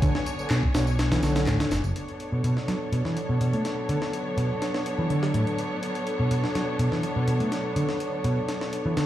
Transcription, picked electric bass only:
0.02 0.11 D3 medium
0.51 0.63 B2 loud
1.12 1.20 E3 loud
1.23 1.46 D3 medium
1.47 1.56 A2 medium
2.32 2.43 B2 medium
2.44 2.56 B2 medium
2.68 2.73 F#3 medium
2.92 3.01 B2 loud
3.05 3.16 E3 medium
3.29 3.40 B2 medium
3.41 3.53 B2 medium
3.53 3.62 A3 medium
3.89 3.98 D3 medium
4.37 4.49 B2 loud
4.99 5.07 E3 loud
5.10 5.33 D3 medium
5.34 5.43 A2 medium
6.20 6.30 B2 medium
6.31 6.43 B2 loud
6.55 6.61 F#3 medium
6.79 6.88 B2 loud
6.92 7.03 E3 medium
7.16 7.27 B2 medium
7.27 7.40 B2 loud
7.40 7.49 A3 medium
7.76 7.85 D3 medium
8.24 8.37 B2 loud
8.86 8.94 E3 medium
8.97 9.05 D3 medium

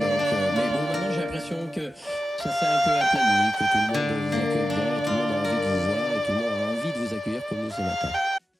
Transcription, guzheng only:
0.00 1.70 D3 soft
0.00 1.33 A#3 soft
0.19 1.71 D4 soft
0.56 2.08 F4 soft
0.94 2.45 A#4 soft
3.94 6.19 D3 medium
4.32 5.81 A#3 soft
4.70 6.20 D4 soft
5.07 6.58 F4 soft
5.45 6.96 A#4 soft

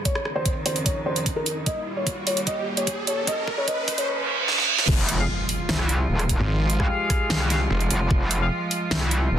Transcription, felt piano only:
0.05 0.22 C#5 loud
0.36 0.52 C5 medium
0.66 0.77 C5 medium
0.86 0.97 C#5 medium
1.06 1.23 C5 medium
1.36 1.53 A#4 medium
1.66 1.83 D#5 medium
1.97 2.13 C#5 medium
2.27 2.38 C#5 medium
2.47 2.64 D#5 loud
2.77 2.94 C#5 medium
3.07 3.18 C#5 medium
3.27 3.44 D#5 loud
3.58 3.66 C#5 medium
3.68 3.84 D#5 loud
3.98 4.06 C#5 medium

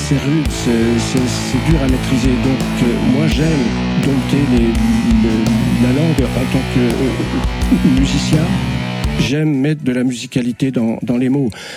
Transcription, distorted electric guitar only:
0.00 0.43 D3 loud
0.00 0.44 A3 loud
0.00 0.44 D4 loud
0.45 3.30 A2 loud
0.45 3.30 E3 loud
0.45 3.31 A3 loud
3.31 6.16 B2 medium
3.31 6.19 F#3 loud
3.31 6.17 B3 loud
6.18 9.01 B2 loud
6.18 9.02 F#3 loud
6.18 9.03 B3 loud
9.04 9.29 D3 loud
9.04 9.29 A3 loud
9.04 9.29 D4 loud

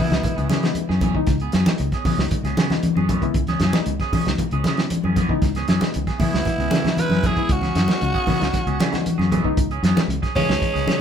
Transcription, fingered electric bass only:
0.11 0.21 C#2 medium
0.38 0.48 C#2 medium
0.50 0.71 C#3 loud
0.90 1.10 F#2 medium
1.27 1.48 C#2 loud
1.54 1.64 F#2 medium
1.80 1.90 C#2 loud
2.06 muted fingered electric bass stroke soft
2.18 2.28 C#2 medium
2.31 muted fingered electric bass stroke soft
2.44 2.54 C#2 medium
2.58 2.78 C#3 medium
2.96 3.17 F#2 medium
3.35 3.55 C#2 medium
3.60 3.70 F#2 loud
3.86 3.97 C#2 medium
4.12 muted fingered electric bass stroke soft
4.27 4.36 C#2 medium
4.52 4.62 C#2 medium
4.66 4.86 C#3 medium
5.04 5.24 F#2 medium
5.42 5.63 C#2 medium
5.69 5.79 F#2 medium
5.96 6.06 C#2 medium
6.20 muted fingered electric bass stroke soft
6.34 6.44 C#2 medium
6.58 6.69 C#2 medium
6.71 6.92 C#3 medium
7.10 7.31 F#2 medium
7.49 7.70 C#2 medium
7.75 7.86 F#2 loud
8.02 8.12 C#2 medium
8.28 muted fingered electric bass stroke soft
8.42 8.52 C#2 medium
8.54 muted fingered electric bass stroke soft
8.67 8.77 C#2 medium
8.80 9.00 C#3 medium
9.19 9.39 F#2 medium
9.57 9.78 C#2 medium
9.83 9.93 F#2 loud
10.08 10.19 C#2 medium
10.36 muted fingered electric bass stroke soft
10.49 10.59 C#2 medium
10.75 10.85 C#2 medium
10.87 11.01 C#3 medium

